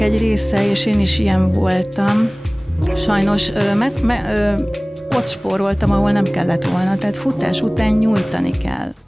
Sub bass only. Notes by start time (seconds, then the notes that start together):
Already playing: C#2
0.94 D#2
1.31 F2
2.67 E2
2.83 D#1
3.97 F1
4.36 A#1
5.71 D2